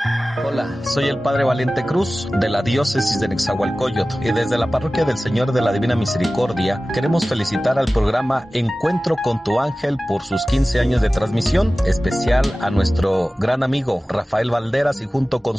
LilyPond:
<<
  \new Staff \with { instrumentName = "Synth pluck" } { \time 4/4 \key bes \dorian \tempo 4 = 92 r8 ees''16 r8 des''16 ees''16 r16 f''16 r16 g''16 r8. f''16 r16 | r8 g''16 r8 aes''16 g''16 r16 g''16 r16 aes''16 r8. aes''16 r16 | r8 f''16 r8 ees''16 f''16 r16 g''16 r16 aes''16 r8. g''16 r16 | r8 aes''16 r8 bes''16 aes''16 r16 aes''16 r16 bes''16 r8 aes''16 r16 f''16 |
des''8 r16 f''16 r8 ees''16 r16 des''16 r16 f''16 r4 r16 | }
  \new Staff \with { instrumentName = "Synth stab" } { \time 4/4 \key bes \dorian << { r8 <f' bes'>16 <bes des' f' bes'>16 r8 <bes des' f' bes'>16 r8. <f' c''>16 <bes des' f' bes'>16 r8 <bes des' f' g'>16 r16 | r8 <ees' aes'>16 <aes c' ees' g'>16 r8 <aes c' ees' aes'>16 r8. <ees' aes'>16 <aes c' ees' aes'>16 r8 <aes c' ees' g'>16 r16 | r8 <ees' g'>16 <g c' ees' g'>16 r8 <g c' ees' g'>16 r8. <ees' g'>16 <g c' ees' f'>16 r8 <g c' ees' bes'>16 r16 | r1 |
r8 <bes des' f' bes'>16 r8. <bes des' f' bes'>16 r8. <bes des' f' bes'>16 r8. <bes des' f' bes'>16 r16 | } \\ { bes,4 f,4 bes,4 f,4 | aes,4 ees,4 aes,4 ees,4 | c4 g,4 c4 g,4 | r1 |
r1 | } >> }
  \new Staff \with { instrumentName = "Ambient pad" } { \time 4/4 \key bes \dorian << { <des des''>1 | <c c''>1~ | <c c''>1 | r1 |
<des des''>1 | } \\ { <bes f'>1 | <aes ees'>1 | <g ees'>1 | r1 |
<bes f'>1 | } >> }
  \new Staff \with { instrumentName = "Steel-string acoustic guitar" } { \time 4/4 \key bes \dorian bes,8 bes8 des'8 bes8 des'8 f'8 des'8 f'8 | aes,8 aes8 c'8 aes8 c'8 ees'8 c'8 ees'8 | c8 g8 c'8 g8 c'8 ees'8 c'8 ees'8 | r1 |
bes,8 bes8 f8 bes8 f8 des'8 bes8 f8 | }
  \new Staff \with { instrumentName = "Sub bass" } { \clef bass \time 4/4 \key bes \dorian r1 | r1 | r1 | r1 |
bes,,8. bes,,16 r8 f,8 bes,,8 r4 ees,8 | }
  \new DrumStaff \with { instrumentName = "Drums" } \drummode { \time 4/4 r4 r4 r4 r4 | r4 r4 r4 r4 | r4 r8 sn8 r8. ss16 sn4 | <bd sn>4 r4 r4 r4 |
<cymc hh bd>8. bd16 hh8 <bd sn>8 <hh bd>8. <bd ss>16 <hh sn>4 | }
>>